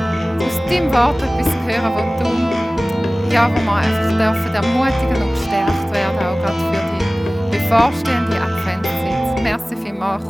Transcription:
Already playing: upright bass F2, cuban tres A3
0.13 high bongo, claves
0.40 cuban tres C4, high bongo, short guiro
0.66 upright bass C2, short guiro
0.93 cuban tres A#4, high bongo, long guiro, claves
1.19 cuban tres G4, high bongo
1.46 upright bass F2, high bongo, low bongo, short guiro
1.72 cuban tres C4, high bongo, short guiro
1.99 high bongo, long guiro, claves
2.25 cuban tres E4
2.51 high bongo, short guiro, claves
2.77 upright bass G2, cuban tres A#4, short guiro
3.04 high bongo, long guiro
3.30 cuban tres D4
3.56 upright bass F2, high bongo, low bongo, short guiro, claves
3.83 cuban tres A3, short guiro
4.09 cuban tres A3, high bongo, long guiro
4.36 high bongo, claves
4.62 cuban tres C4, high bongo, short guiro
4.88 upright bass C2, short guiro
5.14 cuban tres A#4, high bongo, long guiro, claves
5.41 upright bass E2, cuban tres G4, high bongo
5.67 upright bass F2, high bongo, low bongo, short guiro
5.94 cuban tres C4, high bongo, short guiro
6.20 high bongo, long guiro, claves
6.47 cuban tres E4
6.73 high bongo, short guiro, claves
6.99 upright bass G2, cuban tres A#4, short guiro
7.26 high bongo, long guiro
7.52 cuban tres D4
7.78 upright bass F2, high bongo, low bongo, short guiro, claves
8.05 cuban tres A3, short guiro
8.31 cuban tres A3, high bongo, long guiro
8.58 high bongo, claves
8.84 cuban tres C4, high bongo, short guiro
9.10 upright bass C2, short guiro
9.37 cuban tres A#4, high bongo, long guiro, claves

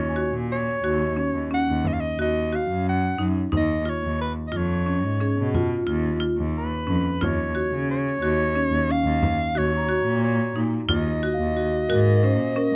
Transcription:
Already playing: cello D#2, soprano saxophone C#5
0.09 celesta G#5
0.16 marimba F#4
0.32 cello A#2
0.52 soprano saxophone C#5
0.84 cello D#2, marimba F#4
1.17 marimba C#4
1.34 cello D#2
1.51 marimba C#4, soprano saxophone F#5, frame drum
1.68 cello D#2
1.85 soprano saxophone D#5, frame drum
1.93 soprano saxophone F5
2.01 soprano saxophone D#5
2.19 cello D#2, marimba F#4, soprano saxophone D#5
2.52 marimba F#4, soprano saxophone F5
2.69 cello F#2
2.89 soprano saxophone F#5
3.18 cello F#2, marimba D#4
3.52 cello D#2, marimba D#4, frame drum
3.57 soprano saxophone D#5
3.85 marimba F4, soprano saxophone C#5
4.03 cello D#2
4.21 soprano saxophone B4
4.48 soprano saxophone D#5
4.52 cello F2, marimba F4
4.57 soprano saxophone C#5
4.86 marimba C#4
5.04 cello G#2
5.20 marimba C#4, vibraphone G#4, frame drum
5.38 cello B2
5.54 vibraphone F4, frame drum
5.87 cello D#2, marimba F4
6.20 marimba F4
6.37 cello D#2
6.58 soprano saxophone B4
6.87 cello F2, marimba C#4
7.21 cello D#2, marimba F4, soprano saxophone C#5, frame drum
7.55 marimba F#4
7.72 cello C#3
7.91 soprano saxophone C#5
8.21 cello D#2, marimba F#4
8.55 marimba C#4
8.71 cello D#2
8.89 marimba C#4, soprano saxophone F5, frame drum
9.04 cello D#2
9.23 frame drum
9.55 cello D#2, marimba F#4, soprano saxophone C#5
9.71 celesta F#4
9.77 celesta A#5
9.89 marimba F#4
10.05 cello A#2
10.24 soprano saxophone C#5
10.56 cello A#2, marimba D#4
10.89 cello D#2, marimba F4, soprano saxophone D#5, frame drum
11.23 marimba F#4, frame drum
11.34 celesta F5
11.39 cello D#2
11.57 vibraphone F#4
11.89 cello G#2, marimba F#4, vibraphone A#4
12.23 marimba C#4, vibraphone C5
12.39 cello A#2
12.56 marimba C#4, vibraphone A#4

